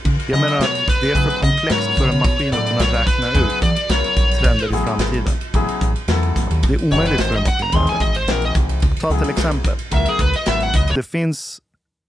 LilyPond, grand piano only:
\new Staff \with { instrumentName = "Grand piano" } { \time 4/4 \key cis \dorian \tempo 4 = 109 r8 <cis fis b e' gis'>4 r8 <cis fis b e' gis'>8 r8 <cis fis b e' ais'>4 | r8 <cis fis b e' a'>4 r8 <cis fis b e' gis'>8 r8 <cis fis b e' ais'>4 | r8 <cis fis b e' gis'>4 r8 <cis fis b e' gis'>8 r8 <cis fis b e' a'>4 | r8 <e gis bis dis' fis'>4 r8 <e gis bis dis' gis'>8 r8 <e gis bis dis' fis'>4 |
r8 <cis fis b e' gis'>4 r8 <cis fis b e' ais'>8 r8 <cis fis b e' b'>4 | }